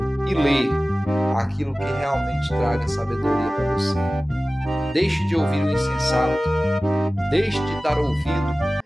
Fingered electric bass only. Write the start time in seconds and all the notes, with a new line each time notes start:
0.00 C2
0.71 D#2
0.89 G2
1.06 G2
1.42 G1
2.14 B1
2.32 D2
2.50 D2
2.87 G1
3.58 B1
3.77 G2
3.94 F2
4.12 D2
4.30 C2
5.01 D#2
5.19 G2
5.37 G2
5.73 C2
6.46 D#2
6.64 G2
6.81 G2
7.18 G1
7.89 B1
8.07 D2
8.25 D2
8.61 G1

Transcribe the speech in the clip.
e ler aquilo que realmente traga sabedoria para você. Deixe de ouvir o insensato, deixe de dar ouvido